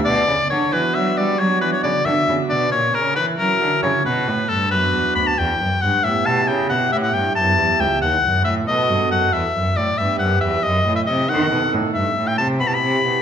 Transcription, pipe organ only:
<<
  \new Staff \with { instrumentName = "Pipe organ" } { \time 12/8 \key b \minor \tempo 4. = 91 r4. <b d' fis'>4. <b d' fis'>4. <b d' fis'>4. | r4. <cis' e' fis'>4. r4. <b d' fis'>4. | r4. <b e' g'>4. <b e' g'>4. <b e' g'>4. | r4. <b fis' a'>4. r4. <b g' b'>4. |
\key e \minor r4. <b dis' a'>4. r4. <b e' g'>4. | }
  \new Staff \with { instrumentName = "Pipe organ" } { \clef bass \time 12/8 \key b \minor b,8 cis8 d8 e8 fis8 g8 fis8 e8 cis8 d8 cis8 b,8 | ais,8 cis8 e8 fis8 d8 cis8 b,8 a,8 g,8 fis,8 e,8 d,8 | e,8 fis,8 g,8 a,8 b,8 cis8 b,8 a,8 g,8 fis,8 e,8 cis,8 | dis,8 fis,8 a,8 b,8 g,8 fis,8 e,8 fis,8 a,8 g,8 fis,8 e,8 |
\key e \minor fis,8 a,8 c8 dis8 b,8 a,8 g,8 a,8 c8 b,8 c8 b,8 | }
>>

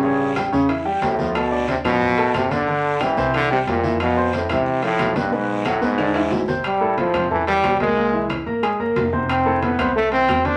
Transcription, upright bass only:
\new Staff \with { instrumentName = "Upright bass" } { \clef bass \time 4/4 \key a \minor \tempo 4 = 181 a,,4. e,4. d,4~ | d,4. a,,4. g,,4~ | g,,4. c,4. f,4~ | f,4. c,4. b,,4~ |
b,,4. e,4. a,,4~ | a,,4. e,4. c,4~ | c,4. gis,,4 fis,,8 f,,4~ | f,,4. c,4. e,4 | }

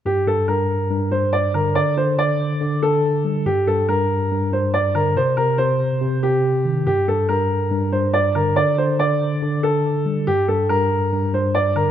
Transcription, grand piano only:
\new Staff \with { instrumentName = "Grand piano" } { \time 4/4 \key g \minor \tempo 4 = 141 g'8 a'8 bes'4. c''8 d''8 bes'8 | d''8 c''8 d''4. a'4. | g'8 a'8 bes'4. c''8 d''8 bes'8 | c''8 bes'8 c''4. g'4. |
g'8 a'8 bes'4. c''8 d''8 bes'8 | d''8 c''8 d''4. a'4. | g'8 a'8 bes'4. c''8 d''8 bes'8 | }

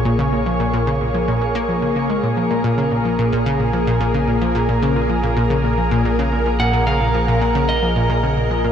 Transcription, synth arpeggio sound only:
\new Staff \with { instrumentName = "Synth arpeggio sound" } { \clef bass \time 4/4 \key ais \phrygian \tempo 4 = 110 ais,16 cis16 ais,16 eis16 ais,16 ais,16 cis16 ais,16 eis16 ais,16 ais16 ais16 eis16 cis16 cis16 gis16 | ais,16 eis16 ais,16 ais,16 cis16 ais,16 eis16 ais,16 ais,16 cis16 ais,16 eis16 ais,16 ais,16 cis16 ais,16 | eis16 ais,16 ais,16 cis16 ais,16 eis16 ais,16 ais,16 cis16 ais,16 eis16 ais,16 ais,16 cis16 ais,16 eis16 | ais,16 ais,16 cis16 ais,16 eis16 ais,16 ais,16 cis16 ais,16 eis16 ais,16 ais,16 cis16 ais,16 eis16 ais,16 | }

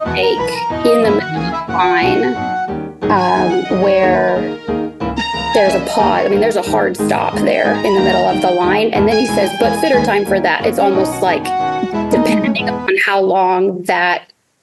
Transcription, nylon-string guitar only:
\new Staff \with { instrumentName = "Nylon-string guitar" } { \time 3/4 \key b \major \tempo 4 = 182 <b, e b e' fis'>8 r8 <b, e b e' fis'>8 r8 <b, e b e' fis'>8 r8 | <cis e ais cis' fis'>8 r8 <cis e ais cis' fis'>8 r8 <cis e ais cis' fis'>8 r8 | <b, fis b dis' fis'>8 r8 <b, fis b dis' fis'>8 r8 <dis g cis' g'>8 r8 | \key gis \minor <dis fis b dis' gis'>8 r8 <dis fis b dis' gis'>8 r8 <dis fis b dis' gis'>8 r8 |
<dis ais dis' gis'>8 r8 <dis ais dis' gis'>8 r8 <dis ais dis' gis'>8 r8 | <cis e ais cis' e'>8 r8 <cis e ais cis' e'>8 r8 <cis e ais cis' e'>8 r8 | <dis g ais dis' g'>8 r8 <dis g ais dis' g'>8 r8 <dis g ais dis' g'>8 r8 | <dis gis b dis' gis'>8 r8 <dis gis b dis' gis'>8 r8 <dis gis b dis' gis'>8 r8 |
<dis g ais dis' g'>8 r8 <dis g ais dis' g'>8 r8 <dis g ais dis' g'>8 r8 | <b, e gis b e'>8 r8 <b, e gis b e'>8 r8 <b, e gis b e'>8 r8 | <dis gis b>8 r8 <dis g ais dis' g'>8 r8 <cis e ais cis' fis'>8 r8 | \key b \major <b, dis cis' fis'>4 <b, dis cis' fis'>8 r8 <b, dis cis' fis'>8 r8 |
<b, e gis b e'>4 <b, e gis b e'>8 r8 <b, e gis b e'>8 r8 | }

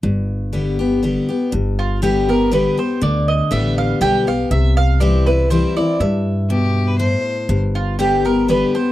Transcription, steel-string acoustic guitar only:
\new Staff \with { instrumentName = "Steel-string acoustic guitar" } { \time 3/4 \key g \mixolydian \tempo 4 = 121 << { r4 <d g b g'>8 <b g'>8 <d g b g'>8 <b g'>8 | r4 <d g b g'>8 <b g'>8 <d g b g'>8 <b g'>8 | r4 <d g b g'>4 <d g b g'>8 <b g'>8 | r4 <e g c' e'>8 <c' e'>8 <e g c' e'>8 <c' e'>8 |
r2. | r4 <d g b g'>8 <b g'>8 <d g b g'>8 <b g'>8 | } \\ { g,2 r4 | g,2 r4 | d2 r4 | c2 r4 |
g,4 b,4 a,4 | g,2 r4 | } >> }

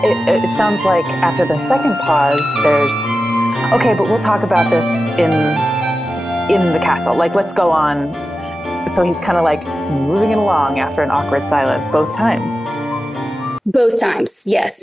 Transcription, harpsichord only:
<<
  \new Staff \with { instrumentName = "Harpsichord" } { \time 3/4 \key bes \lydian \tempo 4 = 120 r4 <d' f' bes'>4 <d' f' bes'>4 | \key f \major r4 <d' f' a'>4 <d' f' a'>4 | r4 <d' f' g'>4 <d' f' g'>4 | <c' e' g'>4 <c' f' a'>4 <c' e' bes'>4 |
r4 <c' f' a'>4 <c' f' a'>4 | \key d \minor r4 <d' f' a'>4 <d' f' a'>4 | r4 <cis' g' a'>4 <cis' g' a'>4 | r4 <d' f' a'>4 <d' f' a'>4 |
r4 <d' f' bes'>4 <d' f' bes'>4 | }
  \new Staff \with { instrumentName = "Harpsichord" } { \clef bass \time 3/4 \key bes \lydian bes,4 d4 c4 | \key f \major d4 c4 a,4 | bes,4 c4 a,4 | bes,4 a,4 c4 |
f,2~ f,8 r8 | \key d \minor d,4 e,4 f,4 | e,4 f,4 g,4 | f,4 g,4 a,4 |
bes,4 d4 c4 | }
>>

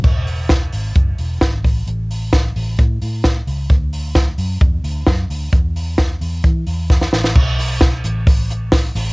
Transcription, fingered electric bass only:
\new Staff \with { instrumentName = "Fingered electric bass" } { \clef bass \time 4/4 \key e \mixolydian \tempo 4 = 131 e,,4. gis,,8 fis,,8 e,,8 gis,,8 a,,8 | a,,4. a,,8 a,8 a,4 cis,8 | d,4. fis,8 e,8 d,8 fis,8 d,8 | e,4. e,8 e8 e,4 a,,8 |
b,,4. a,,2 a,,8 | }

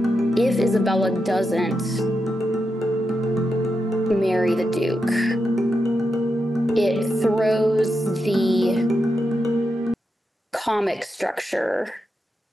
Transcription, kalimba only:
\new Staff \with { instrumentName = "Kalimba" } { \time 3/4 \key g \minor \tempo 4 = 108 << { bes16 g'16 a8 g'16 a8 a'16 a16 a'8 a16 | a8 a'8 a16 a'16 a8 a'8 a16 a'16 | a16 a'16 a8 a'16 a8 a'16 a16 a'8 a16 | bes8 bes'16 bes16 g'16 bes16 bes'16 bes16 bes'8 r16 bes16 |
a'8 a16 a'16 a16 a'16 a8 a'8 a8 | bes8 bes'16 bes16 g'16 bes16 bes'16 bes16 bes'8 r16 bes16 | } \\ { g2. | f2. | f2. | g2. |
d2. | g2. | } >> }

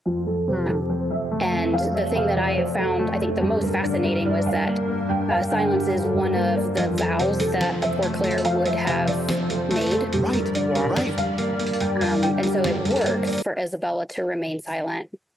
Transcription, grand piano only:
\new Staff \with { instrumentName = "Grand piano" } { \clef bass \time 4/4 \key f \major \tempo 4 = 143 f,8 f,8 c8 f8 f,8 f,8 a8 a8 | f,8 f,8 c8 f8 f,8 f,8 a8 a8 | g,8 g,8 d8 g8 g,8 g,8 bes8 bes8 | g,8 g,8 d8 g8 g,8 g,8 bes8 bes8 |
f,8 f,8 c8 f8 f,8 f,8 a8 a8 | f,8 f,8 c8 f8 f,8 f,8 a8 a8 | g,8 g,8 d8 g8 g,8 g,8 bes8 bes8 | g,8 g,8 d8 g8 g,8 g,8 bes8 bes8 | }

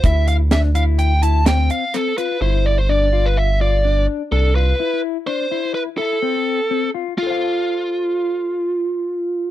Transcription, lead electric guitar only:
\new Staff \with { instrumentName = "Lead electric guitar" } { \time 5/4 \key f \lydian \tempo 4 = 126 e''8 f''8 e''8 f''8 g''8 a''8 g''8 f''8 a'8 b'8 | c''8 d''16 c''16 d''8. b'16 e''8 d''4 r8 a'8 b'8~ | b'8 r8 c''4 b'8 a'2 r8 | f'1~ f'4 | }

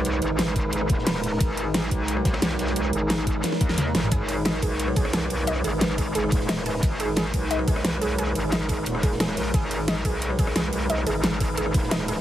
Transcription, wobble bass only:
\new Staff \with { instrumentName = "Wobble bass" } { \clef bass \time 4/4 \key gis \minor \tempo 4 = 177 b,,8 gis,,4. gis,,8 dis,,4. | gis,,4. b,,4. b,,4~ | b,,8 gis,,4. r8 dis,4 gis,,8 | gis,,4. b,,4. b,,4~ |
b,,8 gis,,4. gis,,8 dis,,4. | gis,,4. b,,4. b,,4~ | b,,8 gis,,4. dis,,4. ais,,8 | gis,,4. b,,4. b,,4~ |
b,,8 gis,,4. gis,,8 dis,,4. | }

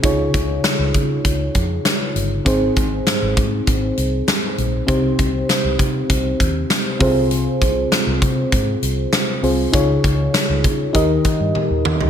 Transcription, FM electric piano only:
<<
  \new Staff \with { instrumentName = "FM electric piano" } { \time 4/4 \key aes \major \tempo 4 = 99 <ees' f' aes' des''>1 | <c' ees' aes' c''>1 | <c' ees' g' c''>2.~ <c' ees' g' c''>8 <c' f' aes' c''>8~ | <c' f' aes' c''>2.~ <c' f' aes' c''>8 <c' f' aes' c''>8 |
<ees' f' aes' des''>2 <ees' g' bes' ees''>2 | }
  \new Staff \with { instrumentName = "FM electric piano" } { \clef bass \time 4/4 \key aes \major des4. r2 r8 | aes,4. r2 r8 | c4. r2 c8~ | c4 r2. |
des4. r8 ees4. r8 | }
>>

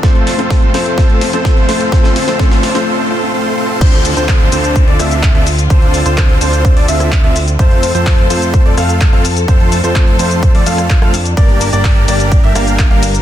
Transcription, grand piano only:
\new Staff \with { instrumentName = "Grand piano" } { \time 4/4 \key d \minor \tempo 4 = 127 c''8. c''8. c''8 c''8. c''8. c''8 | r8. c''16 c''8. c''16 r2 | c''8. c''8. c''8. d''16 e''8. e''16 r8 | c''8. c''8. c''8. d''16 e''8. e''16 r8 |
c''8. c''8. c''8. d''16 f''8. f''16 r8 | c''8. c''8. c''8. d''16 f''8. f''16 r8 | d''8. d''8. d''8. e''16 f''8. f''16 r8 | }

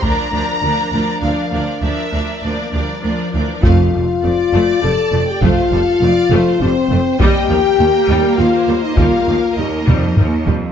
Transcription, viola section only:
\new Staff \with { instrumentName = "Viola section" } { \clef bass \time 3/4 \key f \major \tempo 4 = 101 << { d'8 d'8 d'8 d'8 d'8 d'8 | d'8 d'8 d'8 d'8 d'8 d'8 | a2.~ | a2. |
bes2.~ | bes2~ bes8 r8 | } \\ { f8 f8 f8 f8 f8 f8 | f8 f8 f8 f8 f8 f8 | a8 g8 a8 a8 g8 a8 | a8 g8 a8 a8 g8 a8 |
g8 f8 g8 g8 f8 g8 | g8 f8 g8 g8 f8 g8 | } >> }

